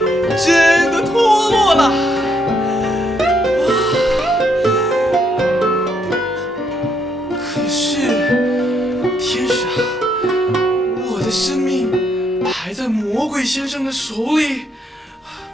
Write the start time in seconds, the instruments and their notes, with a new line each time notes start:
Already playing: steel-string acoustic guitar D3 F#3 C4 F#4
0.06 resonator guitar played with a steel bar C5
0.27 steel-string acoustic guitar A2 G4, resonator guitar played with a steel bar C#5
0.77 steel-string acoustic guitar C#4
1.03 steel-string acoustic guitar E3
1.50 steel-string acoustic guitar G4
1.73 steel-string acoustic guitar E2 C#4
2.23 steel-string acoustic guitar G4
2.47 steel-string acoustic guitar E3 A3
3.19 steel-string acoustic guitar D2 F#4, resonator guitar played with a steel bar F5
3.44 resonator guitar played with a steel bar C5
3.68 steel-string acoustic guitar C4, resonator guitar played with a steel bar A4
3.92 steel-string acoustic guitar D3, resonator guitar played with a steel bar C5
4.18 resonator guitar played with a steel bar F5
4.39 steel-string acoustic guitar F#4, resonator guitar played with a steel bar C5
4.64 steel-string acoustic guitar A2 C4, resonator guitar played with a steel bar A4
4.91 resonator guitar played with a steel bar C5
5.12 steel-string acoustic guitar F#4, resonator guitar played with a steel bar F5
5.38 steel-string acoustic guitar D3 F#3, resonator guitar played with a steel bar C5
5.61 resonator guitar played with a steel bar A4
5.87 resonator guitar played with a steel bar D5
6.10 steel-string acoustic guitar G2 F4, resonator guitar played with a steel bar B4
6.58 steel-string acoustic guitar D4
6.83 steel-string acoustic guitar D3
7.30 steel-string acoustic guitar F4
7.56 steel-string acoustic guitar D3 D4
8.04 steel-string acoustic guitar F4
8.09 resonator guitar played with a steel bar D5
8.29 steel-string acoustic guitar D3 B3
9.02 steel-string acoustic guitar D2 F#4
9.50 steel-string acoustic guitar C4, resonator guitar played with a steel bar B4
9.76 steel-string acoustic guitar D3, resonator guitar played with a steel bar B4
10.01 resonator guitar played with a steel bar A4
10.24 steel-string acoustic guitar F#4
10.29 resonator guitar played with a steel bar F#4
10.48 steel-string acoustic guitar A2 C4
10.54 resonator guitar played with a steel bar F#4
10.96 steel-string acoustic guitar F#4
11.21 steel-string acoustic guitar D3 F#3
11.92 steel-string acoustic guitar D2 F#4
12.41 steel-string acoustic guitar C4
12.45 resonator guitar played with a steel bar A5